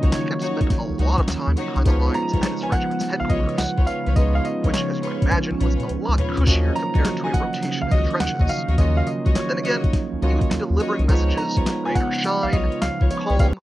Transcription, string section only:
0.03 D#4 F#4 C#5
0.41 D#4 F#4 C#5
0.99 D#4 F#4 C#5
1.57 D#4 F#4 C#5
1.85 F4 B4 C#5
2.33 F4 B4 C#5
2.62 F4 B4 C#5
3.29 F4 B4 C#5
3.77 F4 B4 C#5
4.06 F4 B4 C#5
4.16 F4 B4 C#5
4.64 F4 B4 C#5
5.02 F4 B4 C#5
5.60 F4 B4 C#5
6.18 F4 B4 C#5
6.47 F#4 C#5 D#5
6.95 F#4 C#5 D#5
7.24 F#4 C#5 D#5
7.91 F#4 C#5 D#5
8.39 F#4 C#5 D#5
8.68 F#4 C#5 D#5
8.78 F#4 C#5 D#5
9.26 F#4 C#5 D#5
9.64 F#4 C#5 D#5
10.22 F#4 C#5 D#5
10.80 F#4 C#5 D#5
11.09 F4 B4 C#5
11.56 F4 B4 C#5
11.85 F4 B4 C#5
12.53 F4 B4 C#5
13.00 F4 B4 C#5
13.30 F4 B4 C#5
13.39 F4 B4 C#5

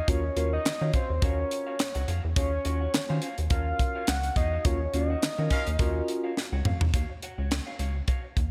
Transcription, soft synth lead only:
Already playing: D#5
0.09 C#5
0.53 D#5
0.95 C5
1.23 C#5
2.36 C#5
3.51 F5
4.07 F#5
4.37 D#5
4.66 C#5
4.94 D#5

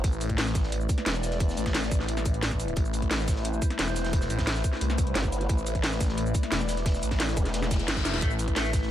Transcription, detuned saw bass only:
0.04 A1
1.06 E1
1.57 A1
1.91 A1
2.43 A1
2.77 A1
3.79 E1
4.30 A1
4.81 C2
5.49 A1
6.52 E1
7.03 A1
7.88 G1
8.22 A1

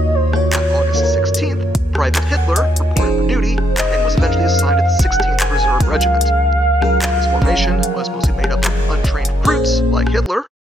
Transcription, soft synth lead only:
Already playing: D#5
0.15 C5
0.35 C#5
3.79 D#5
4.19 F5
5.00 F#5
5.41 G#5
5.81 F5

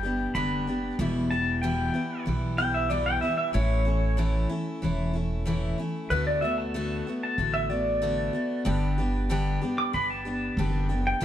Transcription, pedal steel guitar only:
Already playing: G5
0.35 B5
1.31 A5
1.62 G5
2.58 G5
2.74 E5
2.90 D5
3.06 G5
3.21 E5
3.37 E5
3.54 C#5
6.10 B4
6.27 D5
6.41 E5
6.58 A5
7.23 A5
7.54 E5
7.70 D5
9.78 D6
9.94 B5
10.10 A5
11.07 G5

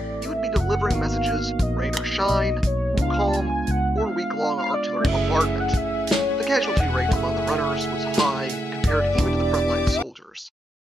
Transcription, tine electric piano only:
Already playing: A3 C4 E4 A4
0.87 A#3 B3
0.92 D#4 F#4
2.94 G#3 B3
2.99 D4 E4
3.08 F4
5.01 A3 C#4
5.05 E4 F#4
5.14 G#4
7.08 C#3 A3
7.14 E4 G#4
9.15 B3 D4
9.20 E4 G4

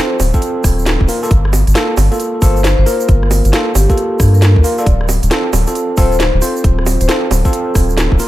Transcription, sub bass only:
0.20 D1
0.64 D1
1.01 D1
1.31 G1
1.67 G1
1.97 G1
2.42 G1
2.78 G1
3.09 G1
3.45 G1
3.75 G1
4.20 G2
4.56 D2
4.86 D1
5.23 D1
5.53 D1
5.98 D1
6.34 D1
6.64 D1
7.01 D1
7.31 D1
7.75 D1
8.12 D1

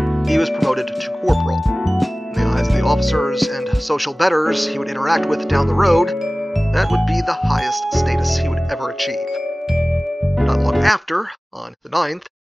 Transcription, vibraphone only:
0.28 D5
1.33 A5
1.87 F#5
2.04 E5
2.57 D5
2.73 C#5
3.08 B4
5.87 C#5
6.21 D5
6.56 E5
6.83 G#5
6.90 F#5
7.58 G#5
8.29 E5
8.99 C#5
9.28 C#5
9.35 D5
9.69 D5

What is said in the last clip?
he was promoted to corporal. In the eyes of the officers and social betters he would interact with down the road, that would be the highest status he would ever achieve. Not long after, on the 9th,